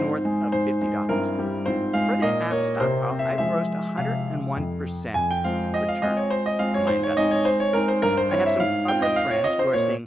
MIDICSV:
0, 0, Header, 1, 2, 480
1, 0, Start_track
1, 0, Key_signature, -4, "minor"
1, 0, Tempo, 568182
1, 1406, Time_signature, 3, 2, 24, 8
1, 1887, Tempo, 584226
1, 4767, Tempo, 571429
1, 8342, End_track
2, 0, Start_track
2, 0, Title_t, "Grand piano"
2, 0, Program_c, 0, 0
2, 0, Note_on_c, 0, 44, 54
2, 0, Note_on_c, 0, 60, 38
2, 0, Note_on_c, 0, 63, 36
2, 0, Note_on_c, 0, 72, 70
2, 126, Control_c, 0, 64, 127
2, 210, Note_on_c, 0, 56, 52
2, 429, Note_off_c, 0, 72, 0
2, 434, Note_off_c, 0, 44, 0
2, 441, Note_on_c, 0, 72, 80
2, 447, Note_on_c, 0, 44, 52
2, 673, Note_off_c, 0, 56, 0
2, 686, Note_on_c, 0, 56, 46
2, 895, Note_off_c, 0, 63, 0
2, 896, Note_off_c, 0, 60, 0
2, 912, Note_off_c, 0, 44, 0
2, 919, Note_off_c, 0, 56, 0
2, 919, Note_on_c, 0, 70, 74
2, 923, Note_on_c, 0, 43, 58
2, 923, Note_on_c, 0, 64, 44
2, 924, Note_off_c, 0, 72, 0
2, 924, Note_on_c, 0, 60, 42
2, 936, Control_c, 0, 64, 0
2, 1102, Control_c, 0, 64, 127
2, 1171, Note_on_c, 0, 55, 54
2, 1370, Note_off_c, 0, 64, 0
2, 1371, Note_off_c, 0, 60, 0
2, 1389, Note_off_c, 0, 43, 0
2, 1399, Note_on_c, 0, 72, 78
2, 1401, Note_off_c, 0, 55, 0
2, 1402, Note_off_c, 0, 70, 0
2, 1404, Note_on_c, 0, 65, 41
2, 1406, Note_on_c, 0, 44, 55
2, 1406, Note_on_c, 0, 60, 43
2, 1417, Control_c, 0, 64, 0
2, 1583, Control_c, 0, 64, 127
2, 1634, Note_on_c, 0, 77, 88
2, 1639, Note_on_c, 0, 56, 56
2, 1643, Note_off_c, 0, 72, 0
2, 1853, Note_off_c, 0, 65, 0
2, 1854, Note_off_c, 0, 60, 0
2, 1873, Note_off_c, 0, 44, 0
2, 1876, Note_off_c, 0, 56, 0
2, 1877, Note_on_c, 0, 75, 86
2, 1879, Note_on_c, 0, 58, 45
2, 1880, Note_on_c, 0, 70, 42
2, 1881, Note_off_c, 0, 77, 0
2, 1882, Note_on_c, 0, 46, 63
2, 1894, Control_c, 0, 64, 0
2, 2044, Control_c, 0, 64, 127
2, 2107, Note_off_c, 0, 58, 0
2, 2112, Note_on_c, 0, 73, 77
2, 2119, Note_off_c, 0, 75, 0
2, 2119, Note_on_c, 0, 58, 56
2, 2325, Note_off_c, 0, 70, 0
2, 2341, Note_off_c, 0, 58, 0
2, 2345, Note_off_c, 0, 46, 0
2, 2352, Note_on_c, 0, 72, 84
2, 2354, Note_on_c, 0, 58, 43
2, 2356, Note_off_c, 0, 73, 0
2, 2356, Note_on_c, 0, 48, 58
2, 2356, Note_on_c, 0, 67, 41
2, 2369, Control_c, 0, 64, 0
2, 2512, Control_c, 0, 64, 127
2, 2599, Note_on_c, 0, 60, 53
2, 2673, Note_on_c, 0, 76, 76
2, 2675, Note_off_c, 0, 72, 0
2, 2804, Note_off_c, 0, 58, 0
2, 2805, Note_off_c, 0, 67, 0
2, 2817, Note_off_c, 0, 76, 0
2, 2823, Note_off_c, 0, 48, 0
2, 2829, Note_on_c, 0, 76, 83
2, 2833, Note_off_c, 0, 60, 0
2, 2836, Note_on_c, 0, 68, 36
2, 2837, Note_on_c, 0, 53, 45
2, 2837, Note_on_c, 0, 56, 40
2, 2852, Control_c, 0, 64, 0
2, 2998, Control_c, 0, 64, 127
2, 3177, Note_off_c, 0, 53, 0
2, 3225, Note_off_c, 0, 56, 0
2, 3225, Note_off_c, 0, 68, 0
2, 3314, Note_on_c, 0, 77, 61
2, 3318, Note_off_c, 0, 76, 0
2, 3319, Note_on_c, 0, 48, 48
2, 3660, Note_off_c, 0, 48, 0
2, 3800, Note_on_c, 0, 41, 43
2, 3816, Control_c, 0, 64, 0
2, 4046, Note_off_c, 0, 77, 0
2, 4141, Note_off_c, 0, 41, 0
2, 4276, Note_on_c, 0, 80, 84
2, 4283, Note_on_c, 0, 41, 46
2, 4403, Note_off_c, 0, 80, 0
2, 4410, Note_on_c, 0, 79, 76
2, 4442, Control_c, 0, 64, 127
2, 4519, Note_off_c, 0, 41, 0
2, 4524, Note_on_c, 0, 77, 68
2, 4528, Note_on_c, 0, 56, 38
2, 4530, Note_off_c, 0, 79, 0
2, 4532, Note_on_c, 0, 60, 40
2, 4535, Note_on_c, 0, 65, 39
2, 4765, Note_off_c, 0, 77, 0
2, 4766, Note_on_c, 0, 75, 81
2, 4776, Control_c, 0, 64, 0
2, 4888, Note_off_c, 0, 75, 0
2, 4888, Note_on_c, 0, 77, 72
2, 4975, Note_off_c, 0, 56, 0
2, 4977, Note_off_c, 0, 60, 0
2, 4978, Note_off_c, 0, 65, 0
2, 5003, Note_on_c, 0, 75, 73
2, 5009, Note_off_c, 0, 77, 0
2, 5009, Note_on_c, 0, 56, 41
2, 5013, Note_on_c, 0, 60, 41
2, 5016, Note_on_c, 0, 65, 38
2, 5126, Note_off_c, 0, 75, 0
2, 5127, Note_on_c, 0, 73, 67
2, 5242, Note_on_c, 0, 72, 82
2, 5248, Note_off_c, 0, 73, 0
2, 5365, Note_off_c, 0, 72, 0
2, 5371, Note_on_c, 0, 75, 75
2, 5454, Note_off_c, 0, 56, 0
2, 5456, Note_off_c, 0, 60, 0
2, 5457, Note_off_c, 0, 65, 0
2, 5482, Note_on_c, 0, 77, 82
2, 5487, Note_on_c, 0, 56, 42
2, 5489, Note_off_c, 0, 75, 0
2, 5491, Note_on_c, 0, 60, 44
2, 5493, Note_on_c, 0, 65, 44
2, 5604, Note_off_c, 0, 77, 0
2, 5609, Note_on_c, 0, 73, 74
2, 5702, Note_off_c, 0, 56, 0
2, 5704, Note_off_c, 0, 60, 0
2, 5705, Note_off_c, 0, 65, 0
2, 5719, Note_on_c, 0, 72, 90
2, 5724, Note_on_c, 0, 44, 53
2, 5727, Note_off_c, 0, 73, 0
2, 5841, Note_off_c, 0, 72, 0
2, 5853, Note_on_c, 0, 73, 79
2, 5899, Control_c, 0, 64, 127
2, 5956, Note_off_c, 0, 44, 0
2, 5967, Note_on_c, 0, 75, 91
2, 5968, Note_off_c, 0, 73, 0
2, 5971, Note_on_c, 0, 56, 47
2, 5975, Note_on_c, 0, 60, 42
2, 5979, Note_on_c, 0, 63, 51
2, 6085, Note_off_c, 0, 75, 0
2, 6087, Note_on_c, 0, 73, 86
2, 6204, Note_off_c, 0, 73, 0
2, 6204, Note_on_c, 0, 72, 88
2, 6213, Control_c, 0, 64, 0
2, 6323, Note_off_c, 0, 72, 0
2, 6329, Note_on_c, 0, 73, 86
2, 6411, Note_off_c, 0, 56, 0
2, 6413, Note_off_c, 0, 60, 0
2, 6415, Note_off_c, 0, 63, 0
2, 6441, Note_on_c, 0, 70, 88
2, 6445, Note_off_c, 0, 73, 0
2, 6449, Note_on_c, 0, 56, 45
2, 6455, Note_on_c, 0, 60, 47
2, 6456, Note_on_c, 0, 63, 51
2, 6561, Note_off_c, 0, 70, 0
2, 6567, Note_on_c, 0, 72, 78
2, 6661, Note_off_c, 0, 56, 0
2, 6665, Note_off_c, 0, 60, 0
2, 6665, Note_off_c, 0, 63, 0
2, 6684, Note_off_c, 0, 72, 0
2, 6685, Note_on_c, 0, 70, 99
2, 6689, Note_on_c, 0, 43, 67
2, 6803, Note_off_c, 0, 70, 0
2, 6812, Note_on_c, 0, 72, 91
2, 6874, Control_c, 0, 64, 127
2, 6918, Note_off_c, 0, 43, 0
2, 6926, Note_off_c, 0, 72, 0
2, 6926, Note_on_c, 0, 73, 83
2, 6930, Note_on_c, 0, 60, 45
2, 6934, Note_on_c, 0, 64, 57
2, 7043, Note_off_c, 0, 73, 0
2, 7054, Note_on_c, 0, 76, 83
2, 7142, Note_off_c, 0, 60, 0
2, 7144, Note_off_c, 0, 64, 0
2, 7166, Control_c, 0, 64, 0
2, 7167, Note_off_c, 0, 76, 0
2, 7168, Note_on_c, 0, 77, 93
2, 7175, Note_on_c, 0, 44, 64
2, 7317, Control_c, 0, 64, 127
2, 7401, Note_off_c, 0, 44, 0
2, 7405, Note_off_c, 0, 77, 0
2, 7408, Note_on_c, 0, 79, 96
2, 7412, Note_on_c, 0, 60, 47
2, 7415, Note_on_c, 0, 65, 54
2, 7524, Note_on_c, 0, 75, 89
2, 7525, Note_off_c, 0, 79, 0
2, 7641, Note_on_c, 0, 77, 95
2, 7643, Note_off_c, 0, 75, 0
2, 7654, Control_c, 0, 64, 0
2, 7761, Note_off_c, 0, 77, 0
2, 7765, Note_on_c, 0, 73, 82
2, 7855, Note_off_c, 0, 60, 0
2, 7856, Note_off_c, 0, 65, 0
2, 7875, Note_on_c, 0, 75, 84
2, 7883, Note_on_c, 0, 60, 44
2, 7884, Note_off_c, 0, 73, 0
2, 7886, Note_on_c, 0, 65, 45
2, 8000, Note_off_c, 0, 75, 0
2, 8003, Note_on_c, 0, 72, 82
2, 8101, Note_off_c, 0, 60, 0
2, 8102, Note_off_c, 0, 65, 0
2, 8121, Note_on_c, 0, 73, 82
2, 8125, Note_off_c, 0, 72, 0
2, 8126, Note_on_c, 0, 46, 61
2, 8304, Control_c, 0, 64, 127
2, 8342, Note_off_c, 0, 46, 0
2, 8342, Note_off_c, 0, 73, 0
2, 8342, End_track
0, 0, End_of_file